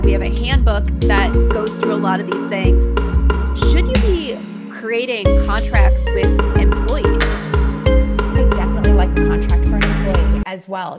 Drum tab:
CC |----------------|----------------|x---------------|----------------|
HH |--x---x---x---x-|--x---x---------|--x---x---x---x-|--x---x---x---x-|
SH |xxxxxxxxxxxxxxxx|xxxxxxxx--------|xxxxxxxxxxxxxxxx|xxxxxxxxxxxxxxxx|
CP |----------------|----------------|------------x---|------------x---|
SD |-------r-r-r--r-|--r-r-r-o-------|-------r-r-r--r-|--r-r---------r-|
BD |o--o----o-------|o--o--o-o-------|o--o----o-------|o--o--o---o---o-|